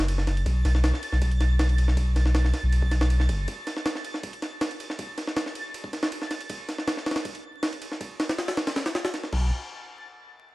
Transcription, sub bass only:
0, 0, Header, 1, 2, 480
1, 0, Start_track
1, 0, Tempo, 377358
1, 585, Time_signature, 4, 2, 24, 8
1, 13411, End_track
2, 0, Start_track
2, 0, Title_t, "Sub bass"
2, 0, Program_c, 0, 38
2, 0, Note_on_c, 0, 30, 95
2, 327, Note_off_c, 0, 30, 0
2, 347, Note_on_c, 0, 30, 91
2, 563, Note_off_c, 0, 30, 0
2, 587, Note_on_c, 0, 35, 97
2, 803, Note_off_c, 0, 35, 0
2, 827, Note_on_c, 0, 35, 82
2, 1170, Note_off_c, 0, 35, 0
2, 1430, Note_on_c, 0, 35, 80
2, 3207, Note_off_c, 0, 35, 0
2, 3348, Note_on_c, 0, 35, 79
2, 4185, Note_on_c, 0, 30, 77
2, 4204, Note_off_c, 0, 35, 0
2, 4402, Note_off_c, 0, 30, 0
2, 11865, Note_on_c, 0, 35, 93
2, 12088, Note_off_c, 0, 35, 0
2, 13411, End_track
0, 0, End_of_file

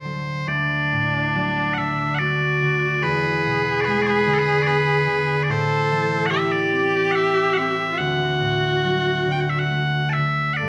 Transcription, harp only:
0, 0, Header, 1, 2, 480
1, 0, Start_track
1, 0, Tempo, 855920
1, 273, Time_signature, 3, 2, 24, 8
1, 1707, Tempo, 817439
1, 3627, Tempo, 835655
1, 5067, Tempo, 881057
1, 6080, End_track
2, 0, Start_track
2, 0, Title_t, "Harp"
2, 0, Program_c, 0, 46
2, 0, Note_on_c, 0, 38, 42
2, 0, Note_on_c, 0, 50, 33
2, 28, Note_on_c, 0, 54, 33
2, 260, Note_off_c, 0, 38, 0
2, 267, Note_on_c, 0, 38, 53
2, 301, Note_off_c, 0, 50, 0
2, 301, Note_off_c, 0, 54, 0
2, 518, Note_on_c, 0, 45, 45
2, 759, Note_on_c, 0, 54, 48
2, 1000, Note_on_c, 0, 50, 44
2, 1026, Note_off_c, 0, 45, 0
2, 1027, Note_off_c, 0, 54, 0
2, 1236, Note_on_c, 0, 57, 48
2, 1466, Note_off_c, 0, 50, 0
2, 1472, Note_on_c, 0, 50, 48
2, 1701, Note_on_c, 0, 40, 59
2, 1736, Note_off_c, 0, 38, 0
2, 1736, Note_off_c, 0, 50, 0
2, 1953, Note_on_c, 0, 47, 46
2, 2193, Note_on_c, 0, 56, 47
2, 2228, Note_off_c, 0, 57, 0
2, 2423, Note_on_c, 0, 50, 51
2, 2457, Note_off_c, 0, 47, 0
2, 2457, Note_off_c, 0, 56, 0
2, 2663, Note_on_c, 0, 59, 55
2, 2891, Note_off_c, 0, 50, 0
2, 2898, Note_on_c, 0, 50, 56
2, 3144, Note_on_c, 0, 45, 67
2, 3177, Note_off_c, 0, 40, 0
2, 3177, Note_off_c, 0, 50, 0
2, 3390, Note_on_c, 0, 52, 52
2, 3632, Note_on_c, 0, 64, 50
2, 3861, Note_on_c, 0, 60, 53
2, 3896, Note_off_c, 0, 59, 0
2, 4115, Note_on_c, 0, 69, 57
2, 4353, Note_off_c, 0, 60, 0
2, 4356, Note_on_c, 0, 60, 55
2, 4594, Note_on_c, 0, 38, 63
2, 4614, Note_off_c, 0, 45, 0
2, 4614, Note_off_c, 0, 52, 0
2, 4828, Note_on_c, 0, 45, 51
2, 5079, Note_on_c, 0, 54, 50
2, 5129, Note_off_c, 0, 64, 0
2, 5309, Note_on_c, 0, 50, 44
2, 5331, Note_off_c, 0, 45, 0
2, 5331, Note_off_c, 0, 54, 0
2, 5361, Note_off_c, 0, 69, 0
2, 5551, Note_on_c, 0, 57, 49
2, 5799, Note_off_c, 0, 50, 0
2, 5805, Note_on_c, 0, 50, 46
2, 6027, Note_off_c, 0, 60, 0
2, 6044, Note_on_c, 0, 43, 52
2, 6055, Note_off_c, 0, 38, 0
2, 6055, Note_off_c, 0, 50, 0
2, 6080, Note_off_c, 0, 43, 0
2, 6080, Note_off_c, 0, 57, 0
2, 6080, End_track
0, 0, End_of_file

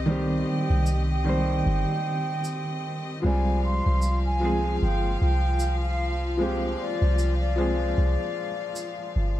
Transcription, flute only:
0, 0, Header, 1, 2, 480
1, 0, Start_track
1, 0, Tempo, 789474
1, 45, Time_signature, 4, 2, 24, 8
1, 5712, End_track
2, 0, Start_track
2, 0, Title_t, "Flute"
2, 0, Program_c, 0, 73
2, 282, Note_on_c, 0, 79, 90
2, 619, Note_off_c, 0, 79, 0
2, 666, Note_on_c, 0, 79, 94
2, 1884, Note_off_c, 0, 79, 0
2, 1972, Note_on_c, 0, 80, 102
2, 2187, Note_off_c, 0, 80, 0
2, 2210, Note_on_c, 0, 84, 94
2, 2543, Note_off_c, 0, 84, 0
2, 2582, Note_on_c, 0, 80, 95
2, 2894, Note_off_c, 0, 80, 0
2, 2930, Note_on_c, 0, 79, 94
2, 3147, Note_off_c, 0, 79, 0
2, 3161, Note_on_c, 0, 79, 91
2, 3498, Note_off_c, 0, 79, 0
2, 3538, Note_on_c, 0, 77, 92
2, 3852, Note_off_c, 0, 77, 0
2, 4128, Note_on_c, 0, 74, 95
2, 4462, Note_off_c, 0, 74, 0
2, 4498, Note_on_c, 0, 74, 96
2, 5712, Note_off_c, 0, 74, 0
2, 5712, End_track
0, 0, End_of_file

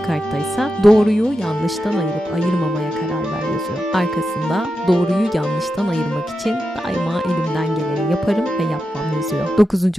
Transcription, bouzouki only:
0, 0, Header, 1, 2, 480
1, 0, Start_track
1, 0, Tempo, 335383
1, 2018, Time_signature, 9, 3, 24, 8
1, 13760, End_track
2, 0, Start_track
2, 0, Title_t, "Bouzouki"
2, 0, Program_c, 0, 25
2, 2023, Note_on_c, 0, 57, 61
2, 2411, Note_off_c, 0, 57, 0
2, 2449, Note_on_c, 0, 58, 53
2, 2503, Note_off_c, 0, 58, 0
2, 2514, Note_on_c, 0, 57, 73
2, 2753, Note_off_c, 0, 57, 0
2, 2753, Note_on_c, 0, 55, 70
2, 3192, Note_off_c, 0, 55, 0
2, 3223, Note_on_c, 0, 57, 75
2, 3444, Note_off_c, 0, 57, 0
2, 3460, Note_on_c, 0, 60, 79
2, 3940, Note_off_c, 0, 60, 0
2, 3946, Note_on_c, 0, 57, 64
2, 4148, Note_off_c, 0, 57, 0
2, 4165, Note_on_c, 0, 57, 65
2, 4394, Note_off_c, 0, 57, 0
2, 4415, Note_on_c, 0, 60, 70
2, 4640, Note_off_c, 0, 60, 0
2, 4641, Note_on_c, 0, 62, 81
2, 4883, Note_on_c, 0, 60, 78
2, 4897, Note_off_c, 0, 62, 0
2, 5031, Note_off_c, 0, 60, 0
2, 5049, Note_on_c, 0, 60, 73
2, 5202, Note_off_c, 0, 60, 0
2, 5220, Note_on_c, 0, 60, 77
2, 5367, Note_off_c, 0, 60, 0
2, 5380, Note_on_c, 0, 62, 80
2, 5602, Note_off_c, 0, 62, 0
2, 5620, Note_on_c, 0, 60, 82
2, 6289, Note_off_c, 0, 60, 0
2, 6319, Note_on_c, 0, 58, 71
2, 6469, Note_off_c, 0, 58, 0
2, 6486, Note_on_c, 0, 58, 61
2, 6631, Note_off_c, 0, 58, 0
2, 6648, Note_on_c, 0, 58, 80
2, 6801, Note_off_c, 0, 58, 0
2, 6825, Note_on_c, 0, 58, 77
2, 7042, Note_on_c, 0, 55, 78
2, 7045, Note_off_c, 0, 58, 0
2, 7272, Note_off_c, 0, 55, 0
2, 7290, Note_on_c, 0, 55, 70
2, 7511, Note_on_c, 0, 57, 84
2, 7517, Note_off_c, 0, 55, 0
2, 7770, Note_off_c, 0, 57, 0
2, 7776, Note_on_c, 0, 60, 88
2, 8223, Note_off_c, 0, 60, 0
2, 8279, Note_on_c, 0, 58, 77
2, 8499, Note_off_c, 0, 58, 0
2, 8516, Note_on_c, 0, 58, 68
2, 8953, Note_off_c, 0, 58, 0
2, 8975, Note_on_c, 0, 64, 85
2, 9199, Note_off_c, 0, 64, 0
2, 9219, Note_on_c, 0, 65, 85
2, 9436, Note_off_c, 0, 65, 0
2, 9442, Note_on_c, 0, 64, 85
2, 9671, Note_off_c, 0, 64, 0
2, 9677, Note_on_c, 0, 62, 82
2, 9931, Note_on_c, 0, 60, 81
2, 9934, Note_off_c, 0, 62, 0
2, 10152, Note_off_c, 0, 60, 0
2, 10169, Note_on_c, 0, 60, 66
2, 10411, Note_off_c, 0, 60, 0
2, 10428, Note_on_c, 0, 60, 70
2, 10645, Note_off_c, 0, 60, 0
2, 10652, Note_on_c, 0, 57, 72
2, 10802, Note_off_c, 0, 57, 0
2, 10963, Note_on_c, 0, 57, 69
2, 11118, Note_off_c, 0, 57, 0
2, 11153, Note_on_c, 0, 57, 80
2, 11391, Note_off_c, 0, 57, 0
2, 11394, Note_on_c, 0, 55, 70
2, 11869, Note_on_c, 0, 57, 74
2, 11879, Note_off_c, 0, 55, 0
2, 12085, Note_off_c, 0, 57, 0
2, 12102, Note_on_c, 0, 60, 81
2, 12321, Note_off_c, 0, 60, 0
2, 12335, Note_on_c, 0, 58, 75
2, 12558, Note_off_c, 0, 58, 0
2, 12587, Note_on_c, 0, 57, 70
2, 12789, Note_off_c, 0, 57, 0
2, 12807, Note_on_c, 0, 57, 74
2, 13033, Note_off_c, 0, 57, 0
2, 13064, Note_on_c, 0, 60, 70
2, 13281, Note_on_c, 0, 62, 78
2, 13283, Note_off_c, 0, 60, 0
2, 13510, Note_off_c, 0, 62, 0
2, 13544, Note_on_c, 0, 60, 77
2, 13760, Note_off_c, 0, 60, 0
2, 13760, End_track
0, 0, End_of_file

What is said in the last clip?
kartta ise doğruyu yanlıştan ayırıp ayırmamaya karar ver yazıyor. Arkasında doğruyu yanlıştan ayırmak için daima elimden geleni yaparım ve yapmam yazıyor. 9.